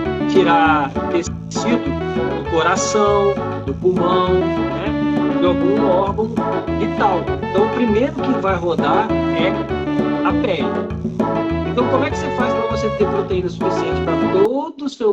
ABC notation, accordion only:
X:1
M:4/4
L:1/8
Q:1/4=199
K:A
V:1 name="Accordion"
z2 [DFA] z3 [DFA] z | z2 [CEA] z3 [CEB] z | z2 [CFA] z3 [CFA] z | z2 [CEA] z3 [CEA] z |
z2 [DFA] z3 [CEA] z | z2 [CEA] z3 [CEA] z | z2 [CFA] z3 [CFA] z | z2 [CEA] z3 [CEA] z |
z2 [DFA] z3 [DFG] z | z2 [CEA] z3 [CEA] z | z2 [CFA] z3 [CFA] z | z2 [CEA] z3 [CEA] z |]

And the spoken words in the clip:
tirar tecido do coração, do pulmão, né? De algum órgão vital. Então, o primeiro que vai rodar é a pele. Então, como é que você faz para você ter proteína suficiente para todo o seu